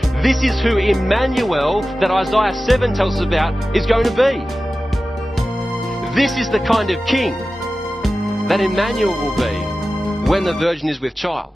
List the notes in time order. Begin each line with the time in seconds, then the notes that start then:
Already playing: G#3 C4
0.02 C2 D#3 C4 G4 A#4 D#5 G5 C6, kick, closed hi-hat
0.26 C4
0.48 G4, closed hi-hat
0.71 A#3
0.93 C4, closed hi-hat
1.16 G4
1.36 G1 D#3 G4, snare, closed hi-hat
1.61 C4
1.81 C4 G4, closed hi-hat
2.06 A#3
2.27 C4 G4, closed hi-hat
2.51 G4
2.70 G1 G3 A#3 G4 D5 D6, kick, closed hi-hat
2.95 D4
3.15 D4 G4, closed hi-hat
3.39 A#3
3.59 D4 A#4, closed hi-hat
3.83 G4
4.02 D2 A#3 G4, snare, closed hi-hat
4.07 G4
4.28 D4
4.49 G4 D5, snare, closed hi-hat
4.73 A#3
4.93 D4 A#4, kick, closed hi-hat
5.17 G4
5.36 A#1 F3 A#3 C5 F5 C6, kick, closed hi-hat
5.41 F4
5.61 C4
5.81 F4, closed hi-hat
6.07 A#3
6.24 C5 G#5
6.29 C4, closed hi-hat
6.51 F4
6.69 F2 A#4 A#5, closed hi-hat
6.73 F3 F4, snare
6.94 C4
7.14 F4 C5, closed hi-hat
7.39 A#3
7.57 A#4 C6
7.62 C4, closed hi-hat
7.84 F4
8.02 G#1 D#3 G#3 D#5 G5 C6, kick, closed hi-hat
8.06 G4
8.28 C4
8.47 D#4 G4, closed hi-hat
8.72 G#3
8.93 C4 C5, closed hi-hat
9.16 G4
9.37 D#2 D#3 D#4 G4, snare, closed hi-hat
9.60 C4
9.82 G#3 G4, closed hi-hat
10.05 G#3
10.26 C4 D#4 D6, kick, closed hi-hat
10.49 G4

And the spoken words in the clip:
This is who Emmanuel, that Isaiah 7 tells us about, is going to be. This is the kind of king that Emmanuel will be when the virgin is with child.